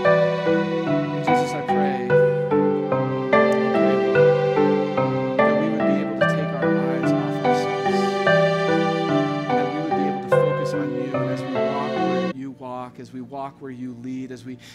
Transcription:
<<
  \new Staff \with { instrumentName = "Grand piano" } { \time 5/4 \key a \dorian \tempo 4 = 146 d''8 r8 b'8 r8 e''8 r8 fis''8 r8 g''8 r8 | b'8 r8 a'8 r8 c''8 r8 d''8 r8 e''8 r8 | b'8 r8 a'8 r8 c''8 r8 d''8 r8 e''8 r8 | d''8 r8 b'8 r8 e''8 r8 fis''8 r8 g''8 r8 |
d''8 r8 b'8 r8 e''8 r8 fis''8 r8 g''8 r8 | c''8 r8 b'8 r8 d''8 r8 e''8 r8 fis''8 r8 | }
  \new Staff \with { instrumentName = "String section" } { \time 5/4 \key a \dorian <fis' b'>1~ <fis' b'>8 r8 | <g' c''>1~ <g' c''>4~ | <g' c''>1~ <g' c''>8 r8 | <g' d''>1~ <g' d''>4~ |
<g' d''>1~ <g' d''>8 r8 | <fis' c''>1~ <fis' c''>4 | }
  \new Staff \with { instrumentName = "Clarinet" } { \time 5/4 \key a \dorian b'1~ b'8 r8 | g'1~ g'4~ | g'1~ g'8 r8 | g'1~ g'4~ |
g'1~ g'8 r8 | fis'1~ fis'4 | }
  \new Staff \with { instrumentName = "Marimba" } { \time 5/4 \key a \dorian d''8 r8 e'8 r8 d'8 r8 b'8 r8 fis'8 r8 | b'8 r8 d'8 r8 c'8 r8 a'8 r8 e'8 r8 | b'8 r8 d'8 r8 c'8 r8 a'8 r8 e'8 r8 | d''8 r8 e'8 r8 d'8 r8 b'8 r8 fis'8 r8 |
d''8 r8 e'8 r8 d'8 r8 b'8 r8 fis'8 r8 | b'8 r8 d'8 r8 c'8 r8 a'8 r8 e'8 r8 | }
  \new Staff \with { instrumentName = "Marimba" } { \clef bass \time 5/4 \key a \dorian e8 r8 g8 r8 d8 r8 b8 r8 g8 r8 | d8 r8 g8 r8 c8 r8 a8 r8 g8 r8 | d8 r8 g8 r8 c8 r8 a8 r8 g8 r8 | e8 r8 g8 r8 d8 r8 b8 r8 g8 r8 |
e8 r8 g8 r8 d8 r8 b8 r8 g8 r8 | d8 r4. c8 r8 a8 r8 fis8 r8 | }
>>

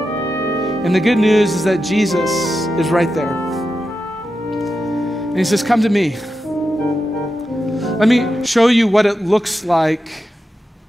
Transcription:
<<
  \new Staff \with { instrumentName = "Trumpet" } { \time 6/8 \key bes \major \tempo 4. = 57 ees''4 r8 bes'4 r8 | c''8 bes'4 a'8 g'8 a'8 | bes'4. r4. | \key g \minor r8 g''8 g''8 r8 fis''8 fis''8 | }
  \new Staff \with { instrumentName = "Flugelhorn" } { \time 6/8 \key bes \major g'2. | g'4. f'4 r8 | d'2~ d'8 r8 | \key g \minor r8 bes'8 bes'8 r8 c''8 c''8 | }
  \new Staff \with { instrumentName = "French horn" } { \time 6/8 \key bes \major c'4. bes8 c'8 d'8 | e'4. c'4 r8 | d'2~ d'16 r8. | \key g \minor ees'8 d'4 c'8 a8 c'8 | }
  \new Staff \with { instrumentName = "Trombone" } { \clef bass \time 6/8 \key bes \major bes8 a8 g8 g4.~ | g2~ g8 r8 | bes4. c'8 bes8 c'8 | \key g \minor r8 d8 d8 r8 fis8 fis8 | }
  \new Staff \with { instrumentName = "Tuba" } { \clef bass \time 6/8 \key bes \major ees,2. | e,4. f,4 r8 | bes,,2~ bes,,8 r8 | \key g \minor g,,4. a,,4. | }
>>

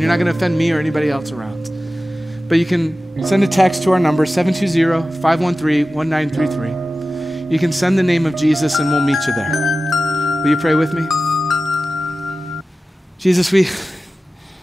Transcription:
<<
  \new Staff \with { instrumentName = "Synth bell" } { \time 4/4 \key ees \lydian \tempo 4 = 76 r1 | r1 | r2. f'''8 aes'''8 | g'''8 f'''4. ees'''8 f'''4. | }
  \new Staff \with { instrumentName = "FM electric piano" } { \time 4/4 \key ees \lydian << { r1 | r1 | r2 r8 ees''16 f''16 g''8 aes''8 | r1 | } \\ { <bes, a d' c''>1 | <des c' f' ees''>1 | <des c' f' ees''>1 | <ees d' g' fes'' f''>1 | } >> }
>>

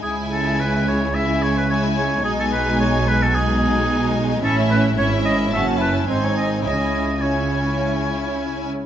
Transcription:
<<
  \new Staff \with { instrumentName = "Violin section" } { \time 4/4 \key cis \minor \tempo 4 = 109 gis''2 gis''4 gis''4 | gis''2 gis''2 | e''4 e''4 a''4 gis''4 | gis''4 gis''2~ gis''8 r8 | }
  \new Staff \with { instrumentName = "Oboe" } { \time 4/4 \key cis \minor gis'8 a'8 b'8 cis''8 e''8 cis''16 b'16 cis''8 cis''8 | gis'16 a'16 b'8 cis''8 b'16 a'16 gis'4. r8 | a'8 b'8 cis''8 dis''8 e''8 b'8 bis'16 cis''16 dis''8 | dis''4 cis''2~ cis''8 r8 | }
  \new Staff \with { instrumentName = "Violin section" } { \time 4/4 \key cis \minor e'2 e'4 e'4 | dis'2 dis'2 | e'4 e'4 fis'8 e'8 dis'4 | e'4 e'2~ e'8 r8 | }
  \new Staff \with { instrumentName = "Viola section" } { \time 4/4 \key cis \minor gis2 gis4 gis4 | gis2 gis2 | cis'4 cis'4 cis'4 bis4 | cis'4 cis'2~ cis'8 r8 | }
  \new Staff \with { instrumentName = "Cello section" } { \clef bass \time 4/4 \key cis \minor cis1 | b,1 | a,4 gis,4 fis,4 gis,4 | cis2.~ cis8 r8 | }
  \new Staff \with { instrumentName = "Double bass section" } { \clef bass \time 4/4 \key cis \minor cis,1 | b,,1 | a,,4 gis,,4 fis,,4 gis,,4 | cis,2.~ cis,8 r8 | }
>>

